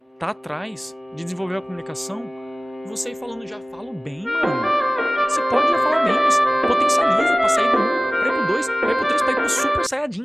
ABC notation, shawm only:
X:1
M:6/8
L:1/16
Q:3/8=109
K:Cmix
V:1 name="Shawm"
z12 | z12 | z12 | z8 z2 B2 |
c2 d2 c2 B2 d3/2 d/2 c2 | d2 c2 e2 d4 c2 | d4 e2 f2 e2 d2 | c4 B2 c4 B2 |
c2 d2 c2 B2 d2 c2 |]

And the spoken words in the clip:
tá atrás de desenvolver a comunicação, você aí falando, já falo bem, mano. Você pode já falar bem, mas potencializa pra sair do 1, pra ir pro 2, pra ir pro 3, pra ir pro Super Saiyajin